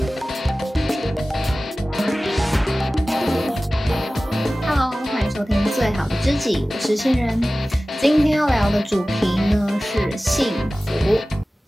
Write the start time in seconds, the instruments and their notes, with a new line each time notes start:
0.00 muted overdriven electric guitar stroke, kick, closed hi-hat, low conga
0.16 muted overdriven electric guitar stroke, snare
0.29 overdriven electric guitar C4 G4 B4 E5, muted fingered electric bass stroke, closed hi-hat
0.45 fingered electric bass C2, kick
0.59 muted overdriven electric guitar stroke, closed hi-hat, high conga
0.75 fingered electric bass G1, overdriven electric guitar C4 G4 B4 E5, kick, snare
0.89 overdriven electric guitar C4 G4 B4 E5, snare, closed hi-hat, muted conga
1.05 fingered electric bass G1, muted conga, high conga
1.18 fingered electric bass G1, muted overdriven electric guitar stroke, open hi-hat, low conga
1.34 fingered electric bass G#1, overdriven electric guitar C4 G4 B4 E5
1.47 fingered electric bass A1, overdriven electric guitar C4 G4 B4 E5, kick, closed hi-hat, muted conga, low conga
1.66 muted conga
1.77 fingered electric bass G1, muted overdriven electric guitar stroke, closed hi-hat, high conga
1.93 overdriven electric guitar C4 G4 B4 E5, snare, closed hi-hat, high conga
2.08 muted overdriven electric guitar stroke, snare, closed hi-hat, muted conga
2.23 overdriven electric guitar C4 G4 B4 F#5, muted conga, high conga
2.37 fingered electric bass A1, muted overdriven electric guitar stroke, kick, closed hi-hat, low conga
2.53 muted overdriven electric guitar stroke, snare, closed hi-hat
2.67 fingered electric bass C2, overdriven electric guitar C4 G4 B4 E5, closed hi-hat, muted conga
2.97 muted overdriven electric guitar stroke, kick, closed hi-hat, high conga
3.12 overdriven electric guitar C4 G4 B4 E5, snare
3.26 fingered electric bass E2, overdriven electric guitar C4 G4 B4 E5, snare, closed hi-hat
3.43 high conga
3.56 fingered electric bass G1, muted overdriven electric guitar stroke, closed hi-hat, low conga
3.71 fingered electric bass G#1, overdriven electric guitar C4 G4 B4 E5, kick
3.85 fingered electric bass A1, overdriven electric guitar C4 G4 B4 E5, kick, closed hi-hat, muted conga, low conga
4.04 muted conga
4.15 horn section D4 G4 B4 D5, muted overdriven electric guitar stroke, muted fingered electric bass stroke, closed hi-hat, high conga
4.31 fingered electric bass A2, horn section C4 E4 G4 C5, overdriven electric guitar C4 G4 B4 E5, snare, closed hi-hat, high conga
4.45 fingered electric bass A1, horn section C4 E4 G4 C5, muted overdriven electric guitar stroke, snare, closed hi-hat, muted conga
4.61 overdriven electric guitar C4 G4 B4 F#5, horn section E4 C5 E5, muted conga, high conga
4.76 muted overdriven electric guitar stroke, kick, closed hi-hat, low conga
4.91 horn section C4 E4 G4 C5, muted overdriven electric guitar stroke, snare, closed hi-hat
5.04 horn section A3 C4 E4 A4, overdriven electric guitar C4 G4 B4 E5, muted fingered electric bass stroke, closed hi-hat
5.21 fingered electric bass C2, horn section C4 E4 G4 C5, kick
5.35 muted overdriven electric guitar stroke, closed hi-hat, high conga
5.51 fingered electric bass G1, overdriven electric guitar C4 G4 B4 E5, horn section D4 G4 B4 D5, kick, snare
5.64 overdriven electric guitar C4 G4 B4 E5, horn section C4 E4 G4 C5, snare, closed hi-hat, muted conga
5.81 fingered electric bass G1, muted conga, high conga
5.94 fingered electric bass G1, muted overdriven electric guitar stroke, open hi-hat, low conga
6.10 fingered electric bass G#1, overdriven electric guitar C4 G4 B4 E5
6.24 fingered electric bass A1, overdriven electric guitar C4 G4 B4 E5, kick, closed hi-hat, muted conga, low conga
6.40 muted conga
6.54 fingered electric bass G1, muted overdriven electric guitar stroke, closed hi-hat, high conga
6.70 overdriven electric guitar C4 G4 B4 E5, snare, closed hi-hat, high conga
6.83 muted overdriven electric guitar stroke, snare, closed hi-hat, muted conga
6.99 overdriven electric guitar C4 G4 B4 F#5, muted conga, high conga
7.13 fingered electric bass A1, muted overdriven electric guitar stroke, kick, closed hi-hat, low conga
7.29 muted overdriven electric guitar stroke, snare, closed hi-hat
7.42 fingered electric bass C2, overdriven electric guitar C4 G4 B4 E5, closed hi-hat, muted conga
7.72 muted overdriven electric guitar stroke, kick, closed hi-hat, high conga
7.89 overdriven electric guitar C4 G4 B4 E5, snare
8.02 overdriven electric guitar C4 G4 B4 E5, muted fingered electric bass stroke, snare, closed hi-hat, muted conga
8.18 fingered electric bass A1, high conga
8.32 muted overdriven electric guitar stroke, open hi-hat, low conga
8.48 fingered electric bass G#1, overdriven electric guitar C4 G4 B4 E5, kick
8.61 fingered electric bass A1, overdriven electric guitar C4 G4 B4 E5, kick, closed hi-hat, muted conga, low conga
8.79 muted conga
8.91 horn section D4 G4 B4 D5, muted overdriven electric guitar stroke, muted fingered electric bass stroke, closed hi-hat, high conga
9.07 fingered electric bass A2, horn section C4 E4 G4 C5, overdriven electric guitar C4 G4 B4 E5, snare, high conga
9.20 fingered electric bass A1, horn section C4 E4 G4 C5, muted overdriven electric guitar stroke, snare, closed hi-hat
9.36 overdriven electric guitar C4 G4 B4 F#5, horn section E4 C5 E5, muted conga, high conga
9.52 muted overdriven electric guitar stroke, kick, open hi-hat, low conga
9.67 horn section C4 E4 G4 C5, muted overdriven electric guitar stroke, snare, closed hi-hat
9.80 horn section A3 C4 E4 A4, overdriven electric guitar C4 G4 B4 E5, muted fingered electric bass stroke, closed hi-hat, muted conga
9.96 fingered electric bass C2, horn section C4 E4 G4 C5, kick, muted conga
10.11 muted overdriven electric guitar stroke, closed hi-hat, high conga
10.25 fingered electric bass G1, overdriven electric guitar C4 G4 B4 E5, horn section D4 G4 B4 D5, kick, snare
10.40 horn section C4 E4 G4 C5, overdriven electric guitar C4 G4 B4 E5, snare, closed hi-hat, muted conga
10.57 fingered electric bass G1, muted conga, high conga
10.70 fingered electric bass G1, muted overdriven electric guitar stroke, open hi-hat, low conga
10.87 fingered electric bass G#1, overdriven electric guitar C4 G4 B4 E5
11.01 fingered electric bass A1, overdriven electric guitar C4 G4 B4 E5, kick, closed hi-hat, low conga
11.17 muted conga
11.30 fingered electric bass G1, muted overdriven electric guitar stroke, closed hi-hat, high conga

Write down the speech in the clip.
Hello，欢迎收听《最好的知己》，我是新人。今天要聊的主题呢是幸福。